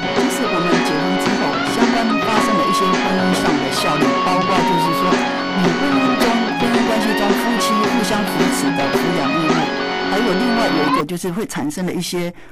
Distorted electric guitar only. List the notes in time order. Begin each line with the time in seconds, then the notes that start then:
0.04 C#3 F#3
0.17 F#2 C#3 F#3
0.31 C#3 F#3
0.45 F#2 C#3 F#3
0.72 F#2 C#3 F#3
0.85 C#3 F#3
1.12 C#3 F#3
1.26 F#2 C#3 F#3
1.52 F#2 C#3 F#3
1.80 F#2 C#3 F#3
1.94 C#3 F#3
2.09 muted distorted electric guitar stroke
2.21 C#3 F#3
2.35 F#2 C#3 F#3
2.48 F#3
2.52 C#3
2.63 F#2 C#3 F#3
2.91 F#2 C#3 F#3
3.06 C#3 F#3
3.32 C#3 F#3
3.46 F#2 C#3 F#3
3.73 F#2 C#3 F#3
4.01 F#2 C#3 F#3
4.15 C#3 F#3
4.29 muted distorted electric guitar stroke
4.42 C#3 F#3
4.56 F#2 C#3 F#3
4.68 C#3 F#3
4.81 F#2 C#3 F#3
5.09 F#2 C#3 F#3
5.23 C#3 F#3
5.50 C#3 F#3
5.64 F#2 C#3 F#3
5.91 F#2 C#3 F#3
6.19 F#2 C#3 F#3
6.32 C#3 F#3
6.47 muted distorted electric guitar stroke
6.59 C#3 F#3
6.73 F#2 C#3 F#3
6.86 C#3 F#3
7.00 F#2 C#3 F#3
7.28 F#2 C#3 F#3
7.43 C#3 F#3
7.69 C#3 F#3
7.83 F#2 C#3 F#3
8.10 F#2 C#3 F#3
8.38 F#2 C#3 F#3
8.51 C#3 F#3
8.66 muted distorted electric guitar stroke
8.78 C#3 F#3
8.92 F#2 C#3 F#3
9.06 C#3 F#3
9.21 F#2 C#3 F#3
9.47 F#2 C#3 F#3
9.61 C#3 F#3
9.88 C#3 F#3
10.02 F#2 C#3 F#3
10.29 F#2 C#3 F#3
10.56 F#2 C#3 F#3
10.69 C#3 F#3
10.86 muted distorted electric guitar stroke
10.97 F#3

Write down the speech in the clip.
其实我们结婚之后，相关发生了一些婚姻上的效力，包括就是说，你婚姻中婚姻关系中夫妻互相扶持的抚养义务，还有另外有一个就是会产生的一些